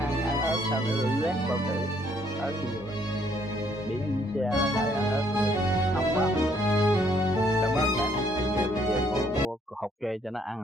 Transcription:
Already playing: B1 B2 E3 E4 G#4 D5
0.07 A5
0.25 B5
0.45 A1 A2 A3 A4 C#5 C#6
0.64 B5
0.84 C#6
1.05 A5
1.24 F#1 F#2 D4 D5 F#5
1.45 B5
1.66 A5
2.04 G1 G2 C#4 E4 A#4 C#5 G5
2.25 D#5
2.36 E5
2.45 D#5
2.66 C#5
2.86 G#1 G#2 G#3 D#4 G#4 C#5 D#5
3.02 G#2
3.17 G#2
3.24 G#2
3.28 C5
3.33 G#2
3.40 G#2
3.48 G#2
3.55 G#2
3.63 G#2
3.70 G#2
3.78 G#2
3.86 G#2
3.93 G#2
4.00 G#2
4.09 G#2
4.16 G#2
4.25 G#2
4.33 G#2
4.42 G#2
4.52 C#2 C#3 C#4 C#5 C#6
4.73 A1 A2 A3 A4 A5
4.93 G#1 G#2 G#3 G#4 G#5
5.33 G#1 G#2 G#3 G#4 G#5
5.54 F#1 F#2 F#3 F#4 F#5
5.93 E1 E2 E3 E4 E5
6.14 F#1 F#2 F#3 F#4 F#5
6.35 D#2 D#3 D#4 D#5
6.54 G#1 G#2 G#3 G#4 G#5
6.94 F#1 F#2 F#3 F#4 F#5
7.35 A1 A2 A3 A4 A5
7.75 C2 C3 F#3 G#3 D#4 F#4 G#4 D#5 D#6
7.96 C2 C3 G#3 F#4 G#4 D#5 C6
8.15 C2 C3 G#3 F#4 G#4 D#5 G#5
8.36 C2 C3 G#3 F#4 G#4 D#5
8.56 C2 C3 G#3 F#4 G#4 D#5 G#5
8.75 C2 C3 G#3 F#4 G#4 D#5 F#5
8.95 C2 C3 G#3 F#4 G#4 D#5
9.15 C2 C3 G#3 F#4 G#4 D#5
9.34 C#2 C#3 E3 G#3 C#4 E4 G#4 C#5 E5

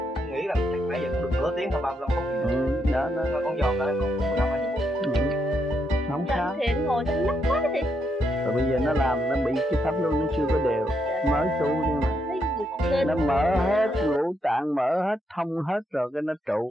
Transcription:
Already playing: A3 C4 E4 A4 C5 E5 A5
0.15 E4 A4 E5 A5, bombo rim, bombo low
0.35 E4 A4 A5
0.55 F2 F4 A4 C5 F5, bombo low
0.91 G4 A4 C5 F5
1.12 C5 F5, bombo low
1.30 A3 C4 F4 A4 C5 F5, bombo low
1.70 A4 C5 D5 F5, bombo low
1.89 C5 F5
2.07 C3 F4 A4 C5 F5, bombo low
2.46 A4 C5 F5, bombo low
2.67 C5 F5, bombo low
2.84 A3 C4 F4 A4 C5 F5, bombo low
3.23 A4 C5 F5, bombo low
3.44 C5 F5
3.61 G2 G4 B4 D5 G5 B5, bombo low
4.00 B4 D5 G5 B5, bombo low
4.18 B4 D5 E5 B5, bombo low
4.36 B3 D4 G4 B4 D5 G5 B5, bombo low
4.76 G4 B4 D5 G5 B5, bombo low
4.95 B4 D5 B5
5.14 D3 G4 B4 D5 G5 B5, bombo low
5.51 B4 D5 G5 B5, bombo low
5.70 B4 D5 B5, bombo low
5.90 B3 D4 G4 B4 D5 G5 B5, bombo low
6.28 B4 D5 G5 B5, bombo rim, bombo low
6.48 B4 D5 B5
6.66 E2 E4 G#4 B4 E5 G#5, bombo low
7.05 E4 G#4 B4 D5 E5 G#5, bombo low
7.24 E4 B4 G#5, bombo low
7.43 B3 E4 G#4 B4 E5 G#5, bombo low
7.75 C5 E5
7.80 E4 G#4 B4 D5 E5 G#5, bombo low
8.01 E4 B4 G#5
8.20 B2 E4 G#4 B4 E5 G#5, bombo low
8.57 E4 B4 E5 G#5, bombo low
8.77 E4 G#4 B4 D5 G#5, bombo low
8.95 B3 E4 G#4 B4 E5 G#5, bombo low
9.34 E4 B4 E5 G#5, bombo low
9.53 E4 A4 B4 D5 G#5
9.73 A2 E4 A4 C5 E5 A5, bombo low
10.10 E4 A4 E5 A5, bombo low
10.29 E4 G4 A4 C5 A5, bombo low
10.48 C4 E4 A4 C5 E5 A5, bombo low
10.87 E4 A4 C5 E5 A5, bombo low
11.06 E4 A4 A5
11.26 E2 E4 A4 C5 E5 A5, bombo low
11.64 E4 A4 E5 A5
11.83 E4 A4 A5, bombo low
12.01 C4 E4 A4 C5 E5 A5, bombo low
12.40 E4 A4 E5 A5, bombo rim, bombo low
12.60 E4 A4 A5
12.79 F2 F4 A4 C5 F5, bombo low
13.17 A4 C5 D5 F5, bombo low
13.37 C5 F5, bombo low
13.55 C4 F4 A4 C5 E5, bombo low
13.93 A4 C5 D5 F5, bombo low
14.12 F5

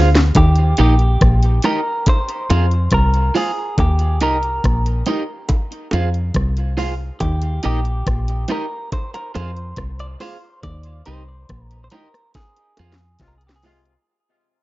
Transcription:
Already playing: D2
0.15 snare, closed hi-hat
0.35 D#2 G4, kick, closed hi-hat, high bongo
0.56 closed hi-hat
0.77 A#1 D#4 G4 A#4 D#5, closed hi-hat
0.99 closed hi-hat
1.21 A#1, kick, cross-stick, closed hi-hat
1.43 closed hi-hat
1.62 D#4 G4 A#4 D#5, cross-stick, closed hi-hat, low bongo
2.06 C5, kick, closed hi-hat, high bongo
2.29 closed hi-hat
2.50 F2 F4 G#4 C5 F5, closed hi-hat, high bongo
2.71 closed hi-hat
2.91 C2 A#4, kick, cross-stick, closed hi-hat
3.14 closed hi-hat
3.35 F4 G#4 C5 F5, open hi-hat, low bongo
3.78 D#2 G4, kick, closed hi-hat, high bongo
3.99 closed hi-hat
4.21 C2 D#4 G4 A#4 D#5, closed hi-hat
4.43 closed hi-hat
4.64 A#1, kick, cross-stick, closed hi-hat
4.86 closed hi-hat
5.06 D#4 G4 A#4 D#5, closed hi-hat, low bongo
5.49 kick, closed hi-hat, high bongo
5.72 closed hi-hat
5.91 F2 F4 G#4 C5 F5, closed hi-hat, high bongo
6.14 closed hi-hat
6.34 C2, kick, cross-stick, closed hi-hat
6.57 closed hi-hat
6.77 F4 G#4 C5 F5, open hi-hat, low bongo
7.20 D#2 G4, kick, closed hi-hat, high bongo
7.42 closed hi-hat
7.63 A#1 D#4 G4 A#4 D#5, closed hi-hat
7.85 closed hi-hat
8.07 A#1, kick, cross-stick, closed hi-hat
8.28 closed hi-hat
8.48 D#4 G4 A#4 D#5, cross-stick, closed hi-hat, low bongo
8.92 C5, kick, closed hi-hat, high bongo
9.14 A#4, muted clean electric guitar stroke, closed hi-hat
9.35 F2 F4 G#4 C5 F5, closed hi-hat, high bongo
9.57 closed hi-hat
9.76 C2, kick, cross-stick, closed hi-hat
9.99 D5, closed hi-hat
10.20 F4 G#4 C5 F5, open hi-hat, low bongo
10.63 D#2 D5, kick, closed hi-hat, high bongo
10.83 closed hi-hat
11.06 C2 D#4 G4 A#4 C5 D#5, closed hi-hat
11.49 A#1, kick, cross-stick, closed hi-hat
11.65 A#4
11.71 closed hi-hat
11.84 C5
11.90 D#4 G4 A#4 D#5, closed hi-hat, low bongo
12.14 cross-stick, closed hi-hat
12.34 G#4, kick, snare, closed hi-hat, high bongo
12.56 closed hi-hat
12.77 F2 F4 G#4 C5 F5, closed hi-hat, high bongo
12.92 snare
12.99 closed hi-hat
13.19 C2 C3 G#3 F4, kick, snare, closed hi-hat
13.28 A#4
13.38 G#4, closed hi-hat
13.47 G4, snare
13.56 G#4
13.63 C3 G#3 F4 G#4 C5 F5, open hi-hat, low bongo
13.85 closed hi-hat

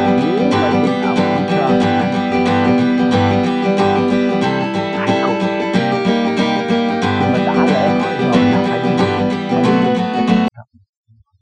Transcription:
0.05 E3 G3 B3 G4
0.18 E3 G3 B3 G4
0.37 E3 G3 B3 G4
0.51 G2 D3 E3 G3 B3 G4
0.71 E3 G3 B3 G4
0.84 E3 G3 B3 G4
1.03 E3 G3 B3 G4
1.16 G2 D3 E3 G3 B3 G4
1.35 E3 G3 B3 G4
1.48 E3 G3 B3 G4
1.67 E3 G3 B3 G4
1.80 G2 D3 E3 G3 B3 G4
1.99 E3 G3 B3 G4
2.12 E3 G3 B3 G4
2.32 E3 G3 B3 G4
2.45 G2 D3 E3 G3 B3 G4
2.64 E3 G3 B3 G4
2.78 E3 G3 B3 G4
2.98 E3 G3 B3 G4
3.11 G2 D3 E3 G3 B3 G4
3.30 E3 G3 B3 G4
3.43 E3 G3 B3 G4
3.62 E3 G3 B3 G4
3.77 G2 D3 E3 G3 B3 G4
3.95 E3 G3 B3 G4
4.08 E3 G3 B3 G4
4.29 E3 G3 B3 G4
4.41 C3 E3 G3 E4 A4
4.61 G3 E4 A4
4.74 E3 G3 E4 A4
4.93 G3 E4 A4
5.07 C3 E3 G3 E4 A4
5.27 G3 E4 A4
5.40 E3 G3 E4 A4
5.60 G3 E4 A4
5.73 C3 G3 A#3 D#4 G4
5.92 A#3 D#4 G4
6.05 G3 A#3 D#4 G4
6.25 A#3 D#4 G4
6.37 C3 G3 A#3 D#4 G4
6.56 A#3 D#4 G4
6.68 G3 A#3 D#4 G4
6.88 A#3 D#4 G4
7.02 G2 D3 E3 G3 B3 G4
7.20 E3 G3 B3 G4
7.34 E3 G3 B3 G4
7.54 E3 G3 B3 G4
7.67 G2 D3 E3 G3 B3 G4
7.86 E3 G3 B3 G4
8.00 E3 G3 B3 G4
8.19 E3 G3 B3 G4
8.32 G2 D3 E3 G3 B3 G4
8.51 E3 G3 B3 G4
8.64 E3 G3 B3 G4
8.83 E3 G3 B3 G4
8.97 G2 D3 E3 G3 B3 G4
9.16 E3 G3 B3 G4
9.30 E3 G3 B3 G4
9.49 E3 G3 B3 G4
9.63 D3 F#3 A3 B3 F#4
9.82 A3 B3 F#4
9.95 F#3 A3 B3
9.99 F#4
10.13 A3 B3 F#4
10.27 D3 F#3 A3 B3 F#4

